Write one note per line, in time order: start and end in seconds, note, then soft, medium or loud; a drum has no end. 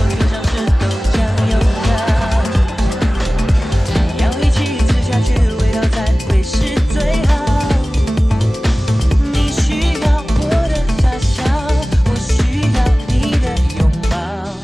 0.00 1.62 A3 medium
0.00 1.60 E4 medium
0.00 14.12 G4 medium
0.00 14.12 C5 loud
0.00 2.41 G5 medium
0.10 snare medium
0.10 closed hi-hat medium
0.10 claves soft
0.10 maracas medium
0.20 0.26 A3 medium
0.20 kick loud
0.20 snare loud
0.20 snare medium
0.20 shaker medium
0.20 maracas medium
0.34 snare soft
0.34 closed hi-hat soft
0.34 claves medium
0.34 maracas soft
0.44 0.53 C2 loud
0.44 kick medium
0.44 snare loud
0.44 open hi-hat medium
0.44 ride medium
0.44 claves soft
0.44 shaker medium
0.57 0.60 A3 medium
0.57 snare loud
0.57 closed hi-hat medium
0.57 shaker medium
0.57 maracas medium
0.67 0.77 A1 loud
0.67 kick loud
0.67 shaker medium
0.67 maracas medium
0.81 0.85 A3 medium
0.81 snare medium
0.81 closed hi-hat soft
0.81 mid tom medium
0.81 claves soft
0.81 maracas soft
0.91 open hi-hat medium
0.91 ride medium
0.91 claves medium
0.91 shaker medium
1.04 1.11 A1 loud
1.04 closed hi-hat medium
1.04 closed hi-hat soft
1.04 maracas medium
1.14 1.18 A3 medium
1.14 kick loud
1.14 snare loud
1.14 claves soft
1.14 maracas medium
1.14 shaker medium
1.27 snare soft
1.27 closed hi-hat soft
1.27 mid tom medium
1.27 maracas soft
1.37 1.47 A2 medium
1.37 1.43 A3 medium
1.37 snare medium
1.37 open hi-hat medium
1.37 ride medium
1.37 shaker medium
1.50 1.58 A1 medium
1.50 snare soft
1.50 closed hi-hat medium
1.50 claves medium
1.50 maracas medium
1.61 1.70 A1 loud
1.61 14.12 E3 medium
1.61 1.64 A3 medium
1.61 9.14 E4 medium
1.61 kick loud
1.61 crash medium
1.61 claves soft
1.61 shaker medium
1.61 maracas medium
1.75 snare medium
1.75 maracas soft
1.85 1.94 A1 loud
1.85 1.90 A3 medium
1.85 mid tom loud
1.85 open hi-hat medium
1.85 ride medium
1.85 shaker medium
1.98 closed hi-hat medium
1.98 claves medium
1.98 maracas medium
2.08 kick loud
2.08 snare loud
2.08 maracas medium
2.08 shaker loud
2.21 2.24 A3 medium
2.21 closed hi-hat soft
2.21 maracas soft
2.32 2.41 C2 loud
2.32 open hi-hat medium
2.32 ride medium
2.32 claves soft
2.32 shaker medium
2.39 6.16 A5 medium
2.45 2.49 A3 medium
2.45 closed hi-hat medium
2.45 closed hi-hat soft
2.45 maracas medium
2.55 2.64 A1 medium
2.55 kick loud
2.55 claves medium
2.55 shaker loud
2.55 maracas medium
2.68 closed hi-hat soft
2.68 claves soft
2.68 maracas soft
2.78 2.88 A1 loud
2.78 2.82 A3 medium
2.78 open hi-hat medium
2.78 ride medium
2.78 shaker medium
2.92 closed hi-hat medium
2.92 maracas medium
3.01 3.07 A3 medium
3.01 kick loud
3.01 snare loud
3.01 claves soft
3.01 maracas medium
3.01 shaker medium
3.14 3.22 A1 medium
3.14 closed hi-hat soft
3.14 claves medium
3.14 maracas soft
3.25 3.42 E1 medium
3.25 snare soft
3.25 open hi-hat medium
3.25 ride medium
3.25 shaker medium
3.39 3.41 A3 medium
3.39 closed hi-hat medium
3.39 claves soft
3.39 maracas medium
3.49 3.58 A1 loud
3.49 kick loud
3.49 maracas medium
3.49 shaker medium
3.62 3.66 A3 medium
3.62 maracas soft
3.72 3.81 A1 loud
3.72 mid tom loud
3.72 open hi-hat medium
3.72 open hi-hat loud
3.72 ride medium
3.72 claves medium
3.86 snare medium
3.86 closed hi-hat medium
3.86 maracas medium
3.95 3.99 A3 medium
3.95 kick loud
3.95 snare loud
3.95 maracas medium
3.95 shaker medium
4.09 snare soft
4.09 closed hi-hat soft
4.09 claves soft
4.09 maracas soft
4.18 4.28 C2 loud
4.18 4.25 A3 medium
4.18 open hi-hat loud
4.18 ride medium
4.18 shaker medium
4.32 closed hi-hat medium
4.32 claves medium
4.32 maracas medium
4.42 4.52 A1 medium
4.42 kick loud
4.42 claves soft
4.42 shaker medium
4.42 maracas medium
4.56 4.58 A3 medium
4.56 closed hi-hat soft
4.56 mid tom loud
4.56 maracas soft
4.66 open hi-hat loud
4.66 ride medium
4.66 shaker medium
4.78 4.86 C2 medium
4.78 4.83 A3 medium
4.78 closed hi-hat soft
4.78 closed hi-hat medium
4.78 claves soft
4.78 maracas medium
4.89 kick loud
4.89 snare loud
4.89 claves medium
4.89 maracas medium
4.89 shaker medium
5.03 snare soft
5.03 closed hi-hat soft
5.03 mid tom medium
5.03 maracas soft
5.12 5.22 A2 loud
5.12 5.16 A3 medium
5.12 snare soft
5.12 open hi-hat loud
5.12 ride medium
5.12 claves soft
5.12 shaker medium
5.26 5.33 A1 medium
5.26 snare soft
5.26 closed hi-hat medium
5.26 maracas medium
5.36 5.45 A1 loud
5.36 5.42 A3 medium
5.36 kick loud
5.36 shaker medium
5.36 maracas medium
5.50 snare medium
5.50 claves medium
5.50 maracas soft
5.60 5.69 A1 loud
5.60 mid tom medium
5.60 open hi-hat loud
5.60 ride medium
5.60 shaker medium
5.73 5.76 A3 medium
5.73 closed hi-hat medium
5.73 maracas medium
5.83 kick loud
5.83 snare medium
5.83 snare loud
5.83 claves soft
5.83 shaker medium
5.83 maracas medium
5.96 6.01 A3 medium
5.96 closed hi-hat soft
5.96 maracas soft
6.06 6.16 C2 loud
6.06 open hi-hat loud
6.06 ride medium
6.06 claves medium
6.06 shaker medium
6.14 9.91 D6 medium
6.20 closed hi-hat medium
6.20 closed hi-hat soft
6.20 claves soft
6.20 maracas medium
6.30 6.39 A1 medium
6.30 6.33 A3 medium
6.30 kick loud
6.30 shaker medium
6.30 maracas medium
6.43 closed hi-hat soft
6.43 maracas soft
6.53 6.63 A1 loud
6.53 6.59 A3 medium
6.53 open hi-hat medium
6.53 ride medium
6.53 claves soft
6.53 shaker medium
6.67 closed hi-hat medium
6.67 claves medium
6.67 maracas medium
6.76 kick loud
6.76 snare loud
6.76 snare medium
6.76 shaker medium
6.76 maracas medium
6.90 6.97 A1 medium
6.90 6.93 A3 medium
6.90 closed hi-hat soft
6.90 claves soft
6.90 maracas soft
7.00 7.17 E1 medium
7.00 snare soft
7.00 open hi-hat loud
7.00 ride medium
7.00 shaker medium
7.14 7.18 A3 medium
7.14 closed hi-hat medium
7.14 maracas medium
7.24 7.33 A1 loud
7.24 kick loud
7.24 claves medium
7.24 shaker medium
7.24 maracas medium
7.37 maracas soft
7.47 7.56 A1 loud
7.47 7.50 A3 medium
7.47 mid tom medium
7.47 open hi-hat loud
7.47 open hi-hat medium
7.47 ride medium
7.60 snare medium
7.60 closed hi-hat medium
7.60 claves soft
7.60 maracas medium
7.70 7.76 A3 medium
7.70 kick loud
7.70 snare medium
7.70 snare loud
7.70 maracas medium
7.70 shaker medium
7.84 snare soft
7.84 closed hi-hat soft
7.84 claves medium
7.84 maracas soft
7.94 8.03 C2 loud
7.94 open hi-hat loud
7.94 ride medium
7.94 claves soft
7.94 shaker medium
8.07 8.10 A3 medium
8.07 closed hi-hat soft
8.07 maracas medium
8.17 kick loud
8.17 maracas medium
8.17 shaker medium
8.31 8.35 A3 medium
8.31 closed hi-hat soft
8.31 mid tom medium
8.31 claves soft
8.31 maracas soft
8.41 8.50 A2 medium
8.41 open hi-hat medium
8.41 ride medium
8.41 claves medium
8.41 shaker medium
8.54 closed hi-hat medium
8.54 closed hi-hat soft
8.54 maracas medium
8.64 8.68 A3 medium
8.64 kick loud
8.64 snare loud
8.64 snare medium
8.64 claves soft
8.64 maracas medium
8.64 shaker medium
8.77 snare soft
8.77 closed hi-hat soft
8.77 mid tom medium
8.77 maracas soft
8.88 8.97 A2 loud
8.88 8.93 A3 medium
8.88 snare soft
8.88 open hi-hat loud
8.88 ride medium
8.88 shaker medium
9.01 9.08 C2 loud
9.01 snare soft
9.01 closed hi-hat medium
9.01 claves medium
9.01 maracas medium
9.11 9.20 A1 loud
9.11 14.12 G3 medium
9.11 9.14 A3 medium
9.11 kick loud
9.11 claves soft
9.11 shaker medium
9.11 maracas medium
9.25 snare medium
9.25 maracas soft
9.35 9.44 A1 loud
9.35 9.38 A4 medium
9.35 mid tom medium
9.35 open hi-hat loud
9.35 ride medium
9.35 shaker medium
9.48 closed hi-hat medium
9.48 claves medium
9.48 maracas medium
9.58 kick loud
9.58 snare loud
9.58 snare medium
9.58 shaker loud
9.58 maracas medium
9.72 9.74 A3 medium
9.72 closed hi-hat soft
9.72 maracas soft
9.81 9.91 C2 loud
9.81 open hi-hat loud
9.81 ride medium
9.81 claves soft
9.81 shaker medium
9.89 13.66 A5 medium
9.95 9.97 A4 medium
9.95 closed hi-hat medium
9.95 closed hi-hat soft
9.95 maracas medium
10.05 10.14 A1 medium
10.05 kick loud
10.05 claves medium
10.05 maracas medium
10.05 shaker medium
10.18 closed hi-hat soft
10.18 claves soft
10.18 maracas soft
10.28 10.38 A1 loud
10.28 10.32 A3 medium
10.28 open hi-hat medium
10.28 ride medium
10.28 shaker medium
10.42 closed hi-hat medium
10.42 maracas medium
10.51 10.55 A4 medium
10.51 kick loud
10.51 snare loud
10.51 snare medium
10.51 claves soft
10.51 maracas medium
10.51 shaker medium
10.65 10.72 A1 medium
10.65 closed hi-hat soft
10.65 claves medium
10.65 maracas soft
10.75 10.93 E1 medium
10.75 snare soft
10.75 open hi-hat medium
10.75 ride medium
10.75 shaker medium
10.89 10.91 A3 medium
10.89 closed hi-hat medium
10.89 claves soft
10.89 maracas medium
10.98 11.08 A1 loud
10.98 kick loud
10.98 shaker medium
10.98 maracas medium
11.12 11.15 A4 medium
11.12 maracas soft
11.22 11.31 A1 loud
11.22 mid tom medium
11.22 open hi-hat medium
11.22 ride medium
11.22 claves medium
11.36 snare medium
11.36 closed hi-hat medium
11.36 maracas medium
11.45 11.49 A3 medium
11.45 kick loud
11.45 snare loud
11.45 snare medium
11.45 maracas medium
11.45 shaker medium
11.59 snare soft
11.59 closed hi-hat soft
11.59 claves soft
11.59 maracas soft
11.69 11.78 C2 loud
11.69 11.72 A4 medium
11.69 open hi-hat medium
11.69 ride medium
11.69 shaker medium
11.82 closed hi-hat medium
11.82 claves medium
11.82 maracas medium
11.92 12.02 A1 medium
11.92 kick loud
11.92 claves soft
11.92 maracas medium
11.92 shaker loud
12.06 12.08 A3 medium
12.06 closed hi-hat soft
12.06 mid tom medium
12.06 maracas soft
12.16 open hi-hat medium
12.16 ride medium
12.16 shaker medium
12.29 12.36 C2 medium
12.29 12.32 A4 medium
12.29 closed hi-hat medium
12.29 closed hi-hat soft
12.29 claves soft
12.29 maracas medium
12.39 kick loud
12.39 snare medium
12.39 snare loud
12.39 claves medium
12.39 shaker medium
12.39 maracas medium
12.52 snare soft
12.52 closed hi-hat soft
12.52 mid tom medium
12.52 maracas soft
12.63 12.72 A2 loud
12.63 12.66 A3 medium
12.63 snare medium
12.63 open hi-hat medium
12.63 ride medium
12.63 claves soft
12.63 shaker medium
12.76 12.83 A1 medium
12.76 snare medium
12.76 closed hi-hat medium
12.76 maracas medium
12.86 12.95 A1 loud
12.86 12.90 A4 medium
12.86 kick loud
12.86 shaker loud
12.86 maracas medium
12.99 snare medium
12.99 claves medium
12.99 maracas soft
13.09 13.19 A1 loud
13.09 mid tom medium
13.09 open hi-hat medium
13.09 ride medium
13.09 shaker medium
13.22 13.26 A3 medium
13.22 closed hi-hat medium
13.22 maracas medium
13.32 kick loud
13.32 snare loud
13.32 snare medium
13.32 claves soft
13.32 maracas medium
13.32 shaker medium
13.46 13.49 A4 medium
13.46 closed hi-hat soft
13.46 maracas soft
13.56 13.66 C2 loud
13.56 open hi-hat medium
13.56 ride medium
13.56 claves medium
13.56 shaker medium
13.64 14.12 D6 medium
13.70 closed hi-hat medium
13.70 closed hi-hat soft
13.70 claves soft
13.70 maracas medium
13.80 13.89 A1 medium
13.80 13.83 A3 medium
13.80 kick loud
13.80 shaker loud
13.80 maracas medium
13.93 closed hi-hat soft
13.93 maracas soft
14.03 14.12 A1 loud
14.03 14.07 A4 medium
14.03 snare loud
14.03 open hi-hat medium
14.03 ride medium
14.03 claves soft
14.03 shaker medium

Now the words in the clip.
就像是豆浆油条，要一起吃下去，味道才会是最好。你需要傻笑，我需要你的拥抱，